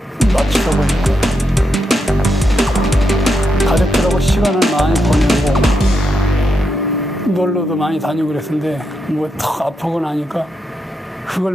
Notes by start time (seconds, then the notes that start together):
0.21 G1 G3 D4 G4, kick, closed hi-hat, ride
0.30 snare
0.38 snare, closed hi-hat, ride
0.47 snare
0.55 G4, snare, closed hi-hat, ride
0.64 ride
0.72 G3, closed hi-hat, ride
0.80 F#1, snare
0.89 snare, closed hi-hat, ride
1.06 G1 G4, kick, closed hi-hat, ride
1.23 F1 G3, snare, closed hi-hat, ride
1.31 closed hi-hat
1.40 closed hi-hat, ride
1.49 ride
1.57 G4, kick, closed hi-hat, ride
1.74 G3, snare, closed hi-hat, ride
1.83 ride
1.91 snare, closed hi-hat, ride
1.99 ride
2.08 G1 G4, closed hi-hat, ride
2.24 G1 G3, closed hi-hat, open hi-hat
2.41 kick, closed hi-hat, ride
2.50 snare
2.59 G4, snare, closed hi-hat, ride
2.67 kick, closed hi-hat, zap
2.75 F1 G3, closed hi-hat, ride
2.84 snare
2.92 G1 F4, kick, closed hi-hat, ride
3.01 snare
3.09 G4, snare, closed hi-hat, ride
3.18 snare
3.25 G3, snare, closed hi-hat, ride
3.35 ride
3.43 closed hi-hat
3.51 F#1
3.60 G4, snare, closed hi-hat, ride
3.77 G1 G3, kick, closed hi-hat, ride
3.94 F1, snare, closed hi-hat, ride
4.03 closed hi-hat
4.10 G4, closed hi-hat, ride
4.20 ride
4.28 G3, kick, closed hi-hat, ride
4.45 snare, closed hi-hat, ride
4.53 ride
4.62 G4, snare, closed hi-hat, ride
4.71 ride
4.78 G1 G3, closed hi-hat, ride
4.95 A#1, snare, closed hi-hat, ride
5.05 snare, ride
5.13 G4, kick, snare, closed hi-hat, ride
5.21 snare, ride
5.29 G3, snare, closed hi-hat, ride
5.38 kick, snare, closed hi-hat
5.47 G1, closed hi-hat, ride
5.55 snare, zap
5.64 G1 G3 D4 G4, kick, snare
5.81 G1 G3, kick, crash